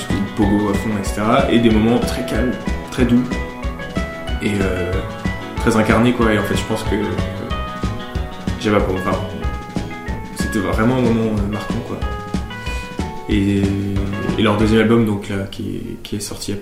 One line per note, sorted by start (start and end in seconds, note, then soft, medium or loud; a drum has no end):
0.00 0.39 B2 medium
0.00 snare soft
0.09 0.21 G#2 medium
0.09 0.24 B2 medium
0.09 0.25 D#3 medium
0.09 0.25 G#3 loud
0.09 0.25 A3 medium
0.09 0.25 B3 medium
0.09 0.24 F#4 loud
0.09 0.43 B4 medium
0.09 kick medium
0.09 snare loud
0.09 hi-hat pedal medium
0.25 0.41 B2 medium
0.25 0.41 G#3 medium
0.25 0.42 B3 medium
0.25 0.41 F#4 medium
0.25 muted upright bass stroke medium
0.25 snare soft
0.42 0.53 D#2 loud
0.42 0.72 G#2 medium
0.42 0.57 B2 medium
0.42 0.57 F#3 loud
0.42 0.75 A4 medium
0.42 kick loud
0.42 snare soft
0.58 0.73 B2 medium
0.58 0.73 F#3 medium
0.58 muted upright bass stroke medium
0.58 snare soft
0.67 snare soft
0.74 1.05 F#2 medium
0.74 0.85 F#2 loud
0.74 0.89 B2 loud
0.74 0.89 F#3 medium
0.74 1.05 B4 medium
0.74 kick medium
0.74 snare loud
0.74 hi-hat pedal medium
0.90 1.05 B2 medium
0.90 1.05 F#3 medium
0.90 muted upright bass stroke medium
0.90 snare soft
1.05 1.17 E1 loud
1.05 1.67 E2 medium
1.05 1.21 E2 medium
1.05 1.21 B2 loud
1.05 1.39 C#5 loud
1.05 kick loud
1.05 snare soft
1.23 1.33 B1 loud
1.23 1.37 E2 medium
1.23 1.38 B2 medium
1.23 snare soft
1.31 snare soft
1.37 1.49 C#2 loud
1.37 1.53 E2 medium
1.37 1.54 C#3 loud
1.37 1.54 E3 loud
1.37 1.54 G#3 medium
1.37 1.55 B3 loud
1.37 1.52 E4 medium
1.37 1.69 E5 loud
1.37 kick medium
1.37 snare loud
1.37 hi-hat pedal medium
1.54 1.70 E2 medium
1.54 1.70 C#3 medium
1.54 1.71 B3 medium
1.54 1.70 E4 medium
1.54 muted upright bass stroke medium
1.54 snare soft
1.69 1.82 C#2 medium
1.69 1.86 E2 loud
1.69 2.32 B2 medium
1.69 1.86 B2 loud
1.69 2.02 F#5 loud
1.69 kick loud
1.69 snare soft
1.86 2.02 E2 medium
1.86 2.02 B2 medium
1.86 muted upright bass stroke medium
1.86 snare soft
1.95 snare soft
2.02 2.14 B1 loud
2.02 2.18 E2 medium
2.02 2.18 B2 medium
2.02 2.18 E3 loud
2.02 2.18 G#3 loud
2.02 2.19 B3 loud
2.02 2.17 E4 loud
2.02 2.36 E5 loud
2.02 kick medium
2.02 snare loud
2.02 hi-hat pedal medium
2.18 2.34 E2 medium
2.18 2.34 B2 medium
2.18 2.35 B3 medium
2.18 2.34 E4 medium
2.18 muted upright bass stroke medium
2.18 snare soft
2.34 2.46 C#2 loud
2.34 2.96 E2 loud
2.34 2.50 E2 medium
2.34 2.50 B2 medium
2.34 2.65 C#5 loud
2.34 kick loud
2.34 snare soft
2.51 2.66 E2 medium
2.51 2.66 B2 medium
2.51 muted upright bass stroke medium
2.51 snare soft
2.59 snare soft
2.66 2.78 C#2 medium
2.66 2.82 E2 medium
2.66 2.82 C#3 medium
2.66 2.83 E3 medium
2.66 2.83 G#3 medium
2.66 2.83 B3 loud
2.66 2.82 E4 loud
2.66 3.30 B4 medium
2.66 kick medium
2.66 snare loud
2.66 hi-hat pedal medium
2.83 2.98 E2 medium
2.83 2.99 C#3 medium
2.83 3.00 B3 soft
2.83 2.99 E4 medium
2.83 muted upright bass stroke medium
2.83 snare soft
2.99 3.10 G#1 medium
2.99 3.14 E2 medium
2.99 3.61 B2 medium
2.99 3.14 B2 medium
2.99 kick loud
2.99 snare soft
3.16 3.31 E2 medium
3.16 3.31 B2 medium
3.16 muted upright bass stroke medium
3.16 snare soft
3.24 snare soft
3.31 3.42 B1 medium
3.31 3.47 E2 medium
3.31 3.47 B2 medium
3.31 3.47 E3 medium
3.31 3.47 G#3 medium
3.31 3.48 B3 loud
3.31 3.46 E4 loud
3.31 3.62 B4 medium
3.31 kick medium
3.31 snare loud
3.31 hi-hat pedal medium
3.48 3.63 E2 medium
3.48 3.63 B2 medium
3.48 3.64 B3 soft
3.48 muted upright bass stroke medium
3.48 snare soft
3.63 3.75 E1 loud
3.63 4.25 E2 medium
3.63 3.79 E2 medium
3.63 3.79 B2 medium
3.63 3.68 C#5 loud
3.63 kick loud
3.63 snare soft
3.79 3.90 B1 medium
3.79 3.95 E2 medium
3.79 3.95 B2 medium
3.79 3.84 C#5 medium
3.79 snare soft
3.89 snare soft
3.95 4.07 C#2 medium
3.95 4.11 E2 medium
3.95 4.11 C#3 medium
3.95 4.11 E3 loud
3.95 4.12 G#3 medium
3.95 4.12 B3 medium
3.95 4.11 E4 medium
3.95 4.27 E5 medium
3.95 kick medium
3.95 snare loud
3.95 hi-hat pedal medium
4.12 4.27 E2 medium
4.12 4.27 C#3 medium
4.12 4.29 B3 soft
4.12 4.28 E4 medium
4.12 muted upright bass stroke medium
4.12 snare soft
4.27 4.39 C#2 medium
4.27 4.43 E2 medium
4.27 4.90 B2 medium
4.27 4.43 B2 loud
4.27 4.60 F#5 medium
4.27 kick loud
4.27 snare soft
4.44 4.59 E2 medium
4.44 4.59 B2 loud
4.44 muted upright bass stroke medium
4.44 snare soft
4.53 snare soft
4.60 4.71 B1 medium
4.60 4.75 E2 medium
4.60 4.75 B2 loud
4.60 4.76 E3 loud
4.60 4.76 G#3 loud
4.60 4.77 B3 loud
4.60 4.75 E4 loud
4.60 4.75 E5 medium
4.60 kick medium
4.60 snare loud
4.60 hi-hat pedal medium
4.76 4.91 E2 medium
4.76 4.92 B2 medium
4.76 4.93 B3 soft
4.76 4.92 E4 medium
4.76 4.93 E5 loud
4.76 muted upright bass stroke medium
4.76 snare soft
4.92 5.04 A1 loud
4.92 5.54 A2 medium
4.92 5.08 E3 medium
4.92 5.24 C#5 loud
4.92 kick loud
4.92 snare soft
5.09 5.24 A2 medium
5.09 5.24 E3 medium
5.09 muted upright bass stroke medium
5.09 snare soft
5.18 snare soft
5.25 5.36 F#2 loud
5.25 5.40 A2 medium
5.25 5.40 E3 medium
5.25 5.40 F#3 loud
5.25 5.41 A3 medium
5.25 5.41 C#4 loud
5.25 5.39 E4 medium
5.25 5.55 B4 medium
5.25 kick medium
5.25 snare loud
5.25 hi-hat pedal medium
5.41 5.56 A2 medium
5.41 5.56 F#3 medium
5.41 5.57 C#4 soft
5.41 5.56 E4 medium
5.41 muted upright bass stroke medium
5.41 snare soft
5.56 5.68 C#2 loud
5.56 6.19 E2 medium
5.56 5.72 A2 medium
5.56 5.72 E3 loud
5.56 6.02 A4 medium
5.56 kick loud
5.56 snare soft
5.73 5.88 A2 medium
5.73 5.88 E3 medium
5.73 muted upright bass stroke medium
5.73 snare soft
5.82 snare soft
5.89 6.00 E2 loud
5.89 6.04 A2 loud
5.89 6.05 E3 loud
5.89 6.04 E3 loud
5.89 6.05 A3 loud
5.89 6.06 C#4 medium
5.89 6.04 E4 loud
5.89 kick medium
5.89 snare loud
5.89 hi-hat pedal medium
6.05 6.20 A2 medium
6.05 6.20 E3 medium
6.05 6.22 C#4 medium
6.05 6.21 E4 medium
6.05 muted upright bass stroke medium
6.05 snare soft
6.21 6.32 A1 loud
6.21 6.36 A2 medium
6.21 6.83 A2 loud
6.21 6.36 E3 medium
6.21 6.51 C#5 loud
6.21 kick loud
6.21 snare soft
6.38 6.49 E2 medium
6.38 6.52 A2 medium
6.38 6.52 E3 medium
6.38 snare soft
6.47 snare soft
6.53 6.65 F#2 loud
6.53 6.68 A2 medium
6.53 6.69 E3 loud
6.53 6.68 F#3 medium
6.53 6.69 A3 loud
6.53 6.70 C#4 loud
6.53 6.68 E4 loud
6.53 6.84 B4 medium
6.53 kick medium
6.53 snare loud
6.53 hi-hat pedal medium
6.69 6.84 A2 medium
6.69 6.85 F#3 medium
6.69 6.86 C#4 soft
6.69 6.85 E4 medium
6.69 muted upright bass stroke medium
6.69 snare soft
6.85 6.97 F#2 medium
6.85 7.17 G#2 medium
6.85 7.00 A2 medium
6.85 7.01 E3 loud
6.85 7.00 A4 medium
6.85 kick loud
6.85 snare soft
7.02 7.17 A2 medium
7.02 7.17 E3 medium
7.02 7.07 A4 medium
7.02 muted upright bass stroke medium
7.02 snare soft
7.11 snare soft
7.18 7.29 E2 loud
7.18 7.49 A2 loud
7.18 7.33 A2 medium
7.18 7.33 E3 loud
7.18 7.50 C#5 loud
7.18 kick medium
7.18 snare loud
7.18 hi-hat pedal medium
7.34 7.49 A2 medium
7.34 7.49 E3 medium
7.34 muted upright bass stroke medium
7.34 snare soft
7.50 7.61 B1 loud
7.50 8.11 B2 loud
7.50 7.65 B2 medium
7.50 7.66 F#3 medium
7.50 8.59 D#5 medium
7.50 kick loud
7.50 snare soft
7.66 7.81 B2 medium
7.66 7.81 F#3 medium
7.66 muted upright bass stroke medium
7.66 snare soft
7.75 snare soft
7.82 7.93 G#2 medium
7.82 7.97 B2 medium
7.82 7.98 D#3 loud
7.82 7.97 G#3 medium
7.82 7.98 A3 loud
7.82 7.98 B3 medium
7.82 7.97 F#4 medium
7.82 kick medium
7.82 snare medium
7.82 hi-hat pedal medium
7.98 8.13 B2 medium
7.98 8.14 G#3 medium
7.98 8.15 B3 medium
7.98 8.14 F#4 medium
7.98 muted upright bass stroke medium
7.98 snare soft
8.15 8.26 D#2 medium
8.15 8.76 F#2 medium
8.15 8.29 B2 medium
8.15 8.30 F#3 medium
8.15 kick loud
8.15 snare soft
8.31 8.46 B2 medium
8.31 8.46 F#3 medium
8.31 muted upright bass stroke medium
8.31 snare soft
8.39 snare soft
8.47 8.58 F#2 medium
8.47 8.62 B2 medium
8.47 8.63 D#3 medium
8.47 8.62 F#3 loud
8.47 8.63 A3 loud
8.47 8.63 B3 loud
8.47 8.62 F#4 loud
8.47 kick medium
8.47 snare loud
8.47 hi-hat pedal loud
8.63 8.78 B2 medium
8.63 8.78 F#3 medium
8.63 8.80 B3 soft
8.63 8.79 F#4 medium
8.63 muted upright bass stroke medium
8.63 snare soft
8.80 8.90 E1 loud
8.80 9.41 E2 medium
8.80 kick loud
8.80 snare soft
8.88 snare soft
8.96 9.11 C#5 medium
8.96 muted upright bass stroke medium
8.96 snare soft
9.04 snare soft
9.11 9.22 G#1 medium
9.11 9.42 E3 medium
9.11 9.42 G#3 loud
9.11 9.43 B3 medium
9.11 9.43 E4 medium
9.11 9.43 B4 loud
9.11 snare loud
9.11 hi-hat pedal medium
9.28 muted upright bass stroke medium
9.28 snare soft
9.42 9.55 B1 loud
9.42 10.05 B2 medium
9.42 9.89 G#4 medium
9.42 kick loud
9.42 snare soft
9.53 snare soft
9.60 muted upright bass stroke medium
9.60 snare soft
9.68 snare soft
9.75 9.87 G#1 medium
9.75 9.91 E3 loud
9.75 9.92 G#3 medium
9.75 9.92 B3 loud
9.75 9.90 E4 loud
9.75 snare loud
9.75 hi-hat pedal medium
9.91 10.08 B3 medium
9.91 10.07 E4 medium
9.91 10.06 G#4 medium
9.91 muted upright bass stroke medium
9.91 snare soft
10.06 10.19 A1 loud
10.06 10.70 A2 medium
10.06 10.41 A4 loud
10.06 kick loud
10.06 snare soft
10.24 muted upright bass stroke medium
10.24 snare soft
10.32 snare soft
10.39 10.51 C#2 medium
10.39 10.56 E3 medium
10.39 10.56 A3 medium
10.39 10.56 C#4 loud
10.39 10.55 E4 loud
10.39 10.70 C#5 medium
10.39 snare loud
10.39 hi-hat pedal medium
10.56 10.73 C#4 soft
10.56 10.72 E4 medium
10.56 muted upright bass stroke medium
10.56 snare soft
10.73 10.84 F#1 medium
10.73 11.34 E2 medium
10.73 kick loud
10.73 snare soft
10.81 snare soft
10.89 11.00 C#2 medium
10.89 snare soft
10.97 snare soft
11.04 11.16 F#1 medium
11.04 11.20 E3 medium
11.04 11.21 A3 medium
11.04 11.21 C#4 medium
11.04 11.19 E4 loud
11.04 snare loud
11.04 hi-hat pedal medium
11.20 11.37 C#4 soft
11.20 11.36 E4 medium
11.20 muted upright bass stroke medium
11.20 snare soft
11.37 11.48 E1 loud
11.37 11.99 E2 loud
11.37 kick loud
11.37 snare soft
11.53 11.69 C#5 medium
11.53 muted upright bass stroke medium
11.53 snare soft
11.62 snare soft
11.69 11.81 G#1 loud
11.69 11.85 E3 medium
11.69 11.85 G#3 medium
11.69 11.86 B3 medium
11.69 11.84 E4 loud
11.69 12.02 B4 loud
11.69 snare loud
11.69 hi-hat pedal medium
11.85 12.02 B3 soft
11.85 12.01 E4 medium
11.85 muted upright bass stroke medium
11.85 snare soft
12.02 12.13 B1 medium
12.02 12.33 G#2 medium
12.02 12.52 G#4 medium
12.02 kick loud
12.02 snare soft
12.10 snare soft
12.18 muted upright bass stroke medium
12.18 snare soft
12.27 snare soft
12.34 12.45 C#2 medium
12.34 12.65 A2 loud
12.34 snare loud
12.34 hi-hat pedal medium
12.50 12.65 B4 medium
12.50 muted upright bass stroke medium
12.50 snare soft
12.66 12.77 B1 loud
12.66 13.28 B2 medium
12.66 12.96 B4 loud
12.66 kick loud
12.66 snare soft
12.83 muted upright bass stroke medium
12.83 snare soft
12.91 snare soft
12.98 13.09 D#2 loud
12.98 13.14 D#3 medium
12.98 13.14 A3 medium
12.98 13.15 B3 medium
12.98 13.13 F#4 loud
12.98 13.29 A4 medium
12.98 snare loud
12.98 hi-hat pedal medium
13.14 13.31 B3 soft
13.14 13.30 F#4 medium
13.14 muted upright bass stroke medium
13.14 snare soft
13.31 13.42 A1 medium
13.31 13.93 F#2 medium
13.31 kick loud
13.31 snare soft
13.48 13.58 D#2 medium
13.48 snare soft
13.56 snare soft
13.63 13.75 D#2 medium
13.63 13.79 D#3 medium
13.63 13.80 A3 loud
13.63 13.80 B3 loud
13.63 13.78 F#4 medium
13.63 snare loud
13.63 hi-hat pedal medium
13.79 13.96 B3 soft
13.79 13.95 F#4 medium
13.79 muted upright bass stroke medium
13.79 snare soft
13.96 14.07 E1 loud
13.96 14.57 E2 medium
13.96 14.11 E2 medium
13.96 14.11 B2 medium
13.96 kick loud
13.96 snare soft
14.05 snare soft
14.12 14.27 E2 medium
14.12 14.27 B2 medium
14.12 14.29 C#5 medium
14.12 muted upright bass stroke medium
14.12 snare soft
14.21 snare soft
14.27 14.39 G#1 medium
14.27 14.43 E2 medium
14.27 14.43 C#3 medium
14.27 14.43 E3 medium
14.27 14.44 G#3 medium
14.27 14.44 B3 medium
14.27 14.43 E4 medium
14.27 14.62 B4 medium
14.27 snare loud
14.27 hi-hat pedal medium
14.44 14.59 E2 medium
14.44 14.59 B2 medium
14.44 14.61 B3 soft
14.44 14.60 E4 medium
14.44 muted upright bass stroke medium
14.44 snare soft
14.60 14.71 B1 medium
14.60 14.75 E2 medium
14.60 14.79 B2 medium
14.60 14.76 B2 loud
14.60 14.79 G#4 medium
14.60 kick loud
14.60 snare soft